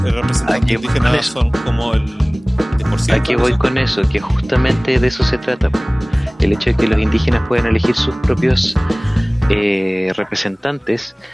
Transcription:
0.10 kick
0.22 picked electric bass B2, clav D#3 F#3 A3 C#4, closed hi-hat, muted conga, low conga
0.35 kick
0.49 snare, clap, closed hi-hat, high conga
0.62 picked electric bass B2, kick
0.75 snare, open hi-hat, high conga
0.87 picked electric bass A#1, clav D#3 F#3 A3 C#4
1.01 picked electric bass B1, clav D#3 F#3 A3 C#4, kick, closed hi-hat
1.27 closed hi-hat, muted conga
1.41 picked electric bass C#2, kick
1.53 clav D#3 F#3 A3 C#4, snare, closed hi-hat, high conga
1.68 picked electric bass B1
1.80 snare, closed hi-hat, muted conga, low conga
1.93 picked electric bass C#2, kick
2.07 closed hi-hat
2.20 picked electric bass D#2, kick, snare, closed hi-hat
2.33 closed hi-hat, muted conga, low conga
2.46 picked electric bass B1, snare
2.58 clav D#3 F#3 A3 C#4, snare, closed hi-hat, high conga
2.72 picked electric bass C#2, kick
2.84 picked electric bass A1, clav D#3 F#3 A3 C#4, open hi-hat, high conga
2.98 picked electric bass A#1
3.11 picked electric bass B1, clav D#3 F#3 A3 D#4, kick, closed hi-hat
3.37 clav D#3 F#3 A3 C#4, kick, closed hi-hat
3.51 picked electric bass B1
3.63 clav D#3 F#3 A3 B3, snare, closed hi-hat, high conga
3.77 picked electric bass A1, clav D#3 F#3 A3 C#4
3.90 closed hi-hat, muted conga
4.03 picked electric bass C#2, kick, snare
4.17 closed hi-hat, low conga
4.30 picked electric bass B1, kick, closed hi-hat
4.43 closed hi-hat, muted conga, low conga
4.55 picked electric bass B1, clav D#3 F#3 A3 C#4, kick
4.69 picked electric bass A1, snare, closed hi-hat, high conga
4.96 picked electric bass A#1, kick, snare, open hi-hat, high conga
5.21 picked electric bass B1, clav D#3 F#3 A3 D#4, kick, closed hi-hat
5.48 closed hi-hat, muted conga
5.61 picked electric bass C#2, kick
5.74 clav D#3 F#3 A3 C4, snare, closed hi-hat, high conga
5.81 clav C#4
5.88 picked electric bass B1
6.00 snare, closed hi-hat, muted conga, low conga
6.13 picked electric bass C#2, kick, closed hi-hat
6.26 closed hi-hat
6.40 picked electric bass D#2, kick, snare
6.53 closed hi-hat, muted conga, low conga
6.66 picked electric bass B1, snare
6.78 clav D#3 F#3 A3 C#4, snare, closed hi-hat, high conga
6.92 picked electric bass C#2, kick
7.05 picked electric bass D2, clav D#3 F#3 A3 C#4, open hi-hat, high conga
7.19 picked electric bass D#2
7.31 picked electric bass E2, clav D3 F#3 G#3 B3, kick, closed hi-hat
7.57 clav D3 F#3 G#3 B3, kick, closed hi-hat, muted conga
7.72 picked electric bass E2
7.83 clav D3 F#3 G#3 B3, snare, closed hi-hat, high conga
7.97 picked electric bass D2, clav D3 F#3 G#3 D4
8.11 closed hi-hat, muted conga
8.23 picked electric bass F#2, kick, snare, closed hi-hat
8.37 picked electric bass E3, closed hi-hat, low conga
8.50 picked electric bass F#2, kick
8.64 closed hi-hat, muted conga, low conga
8.76 picked electric bass E2, clav D3 F#3 G#3 B3, kick, snare
8.89 snare, closed hi-hat, high conga
9.03 picked electric bass G#1, high conga
9.16 picked electric bass A1, kick, snare, open hi-hat, high conga
9.29 picked electric bass A#1
9.42 picked electric bass B1, clav D#3 F#3 A3 C#4, kick, closed hi-hat

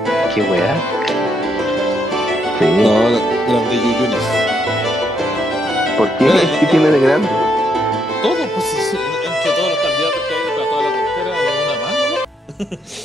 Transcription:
0.05 steel-string acoustic guitar A2 E3 A3 C4 E4 B4, fiddle B4
0.23 steel-string acoustic guitar A3 C4 E4 B4, fiddle D5
0.40 steel-string acoustic guitar A3 C4 E4 B4, fiddle E5
0.55 steel-string acoustic guitar A2 E3 A3 C4 E4 B4, fiddle D5
0.75 steel-string acoustic guitar A3 C4 E4 B4, fiddle C5
0.90 steel-string acoustic guitar A3 C4 E4 B4, fiddle A4
1.07 steel-string acoustic guitar C3 E3 G3 D4 E4 C5, fiddle G4
1.25 steel-string acoustic guitar G3 D4 E4 C5, fiddle F#4
1.41 steel-string acoustic guitar G3 D4 E4 C5, fiddle G4
1.58 steel-string acoustic guitar C3 E3 G3 D4 E4 C5, fiddle C5
1.77 steel-string acoustic guitar G3 D4 E4 C5
1.94 steel-string acoustic guitar G3 D4 E4 C5
2.09 steel-string acoustic guitar D3 A3 D4 F#4 A4, fiddle D5
2.28 steel-string acoustic guitar D4 F#4 A4, fiddle E5
2.43 steel-string acoustic guitar A3 D4 F#4 A4, fiddle F#5
2.61 steel-string acoustic guitar D3 A3 D4 F#4 A4, fiddle E5
2.78 steel-string acoustic guitar A3 D4 F#4 A4, fiddle D5
2.96 steel-string acoustic guitar D4 F#4 A4, fiddle B4
3.12 steel-string acoustic guitar G3 B3 D4 G4 A4, fiddle A4
3.31 steel-string acoustic guitar D4 G4 A4, fiddle G4
3.47 steel-string acoustic guitar B3 D4 G4 A4, fiddle A4
3.62 steel-string acoustic guitar B3 D4 G4 A4, fiddle D5
3.66 steel-string acoustic guitar G3
3.82 steel-string acoustic guitar B3 D4 G4 A4
3.99 steel-string acoustic guitar D4 G4 A4
4.13 steel-string acoustic guitar A2 E3 A3 C4 A4 B4, fiddle C5
4.31 steel-string acoustic guitar C4 A4 B4, fiddle E5
4.35 steel-string acoustic guitar A3
4.47 steel-string acoustic guitar A3 C4, fiddle F#5
4.51 steel-string acoustic guitar A4 B4
4.64 steel-string acoustic guitar A2 E3 A3 C4 A4 B4, fiddle E5
4.81 steel-string acoustic guitar A3 C4, fiddle D5 E5
4.85 steel-string acoustic guitar A4 B4
5.02 steel-string acoustic guitar A3 C4 A4 B4
5.15 steel-string acoustic guitar C3 E3 G3 D4 E4 C5, fiddle C5
5.34 steel-string acoustic guitar D4 E4 C5, fiddle E5
5.39 steel-string acoustic guitar G3
5.51 steel-string acoustic guitar G3 D4 E4 C5, fiddle G5
5.67 steel-string acoustic guitar C3 E3 G3 D4 E4 C5, fiddle F#5
5.86 steel-string acoustic guitar G3 D4 E4 C5, fiddle E5
6.03 steel-string acoustic guitar G3 D4 E4 C5
6.19 steel-string acoustic guitar D3 A3 D4 F#4 A4, fiddle C5
6.36 steel-string acoustic guitar D4 F#4 A4, fiddle D5
6.54 steel-string acoustic guitar A3 D4 F#4 A4, fiddle E5
6.70 steel-string acoustic guitar D3 A3 D4 F#4 A4, fiddle D5
6.88 steel-string acoustic guitar A3 D4 F#4 A4, fiddle C5
7.05 steel-string acoustic guitar D4 F#4 A4, fiddle B4
7.22 steel-string acoustic guitar A2 E3 A3 C4 E4 A4, fiddle A4
7.40 steel-string acoustic guitar A3 C4 E4 A4
7.57 steel-string acoustic guitar A3 C4 E4 A4
7.75 steel-string acoustic guitar A2 E3 A3 C4 E4 A4
7.92 steel-string acoustic guitar A3 C4 E4 A4
8.08 steel-string acoustic guitar A3 C4 E4 A4, fiddle C5
8.24 fiddle B4
8.41 fiddle A4
8.58 fiddle A4
8.75 fiddle G4
8.93 fiddle B4
9.25 fiddle E5
9.44 fiddle D5
9.76 fiddle D5
10.12 fiddle C5
10.29 fiddle B4
10.46 fiddle A4
10.79 fiddle G4
10.96 fiddle A4
11.06 fiddle B4
11.18 fiddle A4
11.29 fiddle B4
11.46 fiddle D5
11.79 fiddle D5
12.13 fiddle C5

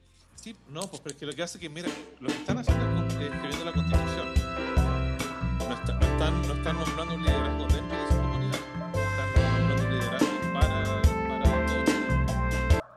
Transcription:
1.86 snare
2.28 snare
2.49 mid tom
2.67 fingered electric bass A1, clean electric guitar A3 E4 G4 C5, grand piano C4 E4 G4 B4, string section E5 E6, kick, closed hi-hat
2.91 high conga
3.10 muted clean electric guitar stroke, closed hi-hat
3.32 clean electric guitar A3 E4 G4 C5, muted fingered electric bass stroke, high conga
3.51 muted clean electric guitar stroke, muted fingered electric bass stroke, cross-stick, closed hi-hat, muted conga
3.74 fingered electric bass E2, muted clean electric guitar stroke, muted conga, high conga
3.92 clean electric guitar A3 E4 G4 C5, grand piano C4 E4 G4 B4, kick, closed hi-hat
4.35 muted clean electric guitar stroke, kick, closed hi-hat, high conga, low conga
4.56 grand piano C4 E4 G4 A#4, muted clean electric guitar stroke, muted conga
4.66 grand piano B4
4.77 fingered electric bass C2, clean electric guitar A3 E4 G4 C5, kick, closed hi-hat, high conga
4.99 muted clean electric guitar stroke
5.18 muted clean electric guitar stroke, muted fingered electric bass stroke, cross-stick, closed hi-hat, muted conga
5.41 fingered electric bass B1, muted clean electric guitar stroke, high conga, low conga
5.60 clean electric guitar A3 E4 G4 C5, closed hi-hat
5.83 fingered electric bass B1, muted clean electric guitar stroke
6.01 fingered electric bass C2, clean electric guitar C4 E4 A4 C5, grand piano D4 E4 G4 A4, string section D5 D6, kick, closed hi-hat
6.25 high conga
6.43 muted clean electric guitar stroke, closed hi-hat
6.66 clean electric guitar C4 E4 A4 C5, high conga
6.85 muted clean electric guitar stroke, cross-stick, closed hi-hat, muted conga
7.08 muted clean electric guitar stroke, muted conga, high conga
7.26 fingered electric bass D2, clean electric guitar C4 E4 A4 C5, grand piano D4 E4 G4 A4, kick, closed hi-hat
7.50 muted clean electric guitar stroke
7.69 string section C5 C6, muted clean electric guitar stroke, kick, closed hi-hat, muted conga, high conga, low conga
7.90 grand piano D4 E4 G4 A4, muted clean electric guitar stroke, muted conga
8.10 fingered electric bass C2, clean electric guitar C4 E4 A4 C5, kick, closed hi-hat, high conga
8.33 fingered electric bass C3, muted clean electric guitar stroke
8.52 muted clean electric guitar stroke, cross-stick, closed hi-hat, muted conga
8.75 muted clean electric guitar stroke, muted conga, high conga, low conga
8.94 fingered electric bass G1, clean electric guitar C4 E4 A4 C5, flugelhorn C5, open hi-hat
9.17 muted clean electric guitar stroke
9.34 fingered electric bass A1, french horn section G3 A3 C4, clean electric guitar A3 E4 G4 C5, grand piano C4 E4 G4 C5, kick, crash, muted conga
9.59 muted conga, high conga
9.77 flugelhorn D5, muted clean electric guitar stroke, closed hi-hat
10.00 clean electric guitar A3 E4 G4 C5, closed hi-hat, high conga
10.19 flugelhorn C5, muted clean electric guitar stroke, snare, closed hi-hat
10.42 muted clean electric guitar stroke, closed hi-hat, high conga, low conga
10.60 fingered electric bass G1, clean electric guitar A3 E4 G4 C5, kick, closed hi-hat
10.84 muted clean electric guitar stroke, closed hi-hat
11.03 flugelhorn A4, muted clean electric guitar stroke, kick, closed hi-hat, high conga, low conga
11.25 muted clean electric guitar stroke
11.43 fingered electric bass D2, clean electric guitar A3 E4 G4 C5, grand piano C4 E4 G4 A4, kick, closed hi-hat, high conga
11.48 flugelhorn C5
11.53 grand piano C5
11.67 muted clean electric guitar stroke, closed hi-hat
11.86 muted clean electric guitar stroke, snare, closed hi-hat
12.09 fingered electric bass C2, muted clean electric guitar stroke, closed hi-hat, high conga, low conga
12.28 fingered electric bass B1, clean electric guitar A3 E4 G4 C5, flugelhorn C5, closed hi-hat
12.50 muted clean electric guitar stroke, snare, closed hi-hat
12.69 fingered electric bass C2, french horn section G3 A3 C4 E4, clean electric guitar C4 E4 A4 C5, grand piano D4 E4 G4 A4, kick, closed hi-hat

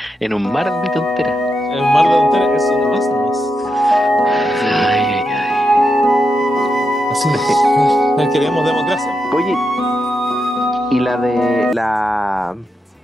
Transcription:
0.44 hammered dulcimer B3, flute D#5
0.97 hammered dulcimer F#4
1.25 hammered dulcimer B3
1.52 flute F#5
1.78 hammered dulcimer G#4, flute G#5
2.04 hammered dulcimer C#4, flute D#5
2.31 hammered dulcimer B3, flute D#5
2.85 hammered dulcimer F#4
3.11 hammered dulcimer B3
3.65 hammered dulcimer G#4
3.91 hammered dulcimer C#4, flute D#5
4.18 hammered dulcimer B3
4.45 flute F#5
4.71 hammered dulcimer F#4, flute F#5
4.97 hammered dulcimer B3
5.26 flute G#5
5.50 hammered dulcimer G#4
5.77 hammered dulcimer C#4, flute A5
6.03 hammered dulcimer B3, flute B5
6.56 hammered dulcimer F#4
6.83 hammered dulcimer B3
7.37 hammered dulcimer G#4
7.63 hammered dulcimer C#4, flute F#5
7.89 hammered dulcimer B3
8.17 flute A5
8.45 hammered dulcimer F#4, flute A5
8.71 hammered dulcimer B3
8.98 flute B5
9.24 hammered dulcimer F#4
9.51 hammered dulcimer B3, flute C#6
9.77 hammered dulcimer B3, flute D#6
10.30 hammered dulcimer F#4
10.56 hammered dulcimer B3
11.09 hammered dulcimer F#4
11.36 hammered dulcimer B3, flute D#5
11.62 hammered dulcimer B3

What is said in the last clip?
en un mar de tonteras. El mar de tontera es una más nomás. Ay, ay, ay. Así, eh, queríamos democracia. Oye, y la de la